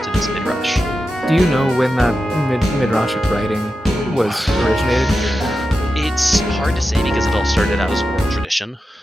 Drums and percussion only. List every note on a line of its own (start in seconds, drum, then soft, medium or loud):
0.14 kick medium
0.14 snare medium
0.14 closed hi-hat medium
0.45 closed hi-hat medium
0.61 closed hi-hat soft
0.76 kick loud
0.76 closed hi-hat medium
1.07 closed hi-hat medium
1.38 kick medium
1.38 snare medium
1.38 closed hi-hat medium
1.69 closed hi-hat medium
1.84 closed hi-hat soft
2.00 kick medium
2.00 closed hi-hat medium
2.30 closed hi-hat medium
2.61 kick medium
2.61 snare medium
2.61 closed hi-hat medium
2.93 closed hi-hat medium
3.23 kick medium
3.23 closed hi-hat medium
3.55 closed hi-hat medium
3.85 kick medium
3.85 snare medium
3.85 closed hi-hat medium
4.16 closed hi-hat medium
4.47 kick loud
4.47 crash medium
4.78 closed hi-hat medium
4.78 floor tom medium
5.09 kick medium
5.09 snare medium
5.09 closed hi-hat medium
5.40 closed hi-hat medium
5.40 floor tom medium
5.56 closed hi-hat soft
5.71 kick loud
5.71 closed hi-hat medium
6.03 closed hi-hat medium
6.17 closed hi-hat soft
6.33 kick medium
6.33 snare loud
6.33 closed hi-hat medium
6.49 floor tom medium
6.64 closed hi-hat medium
6.64 floor tom medium
6.95 kick medium
6.95 closed hi-hat medium
7.25 closed hi-hat medium
7.25 floor tom medium
7.57 kick medium
7.57 snare loud
7.57 closed hi-hat medium
7.88 closed hi-hat medium
8.18 kick medium
8.18 closed hi-hat medium